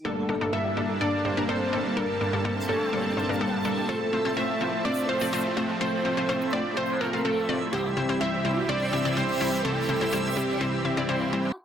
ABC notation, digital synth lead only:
X:1
M:4/4
L:1/16
Q:1/4=125
K:Gdor
V:1 name="Digital synth lead"
A4 e4 d4 c4 | B6 A4 z6 | A4 e4 d2 c6 | c6 d2 c2 B2 A3 z |
G4 e4 d4 c4 | A6 G4 z6 |]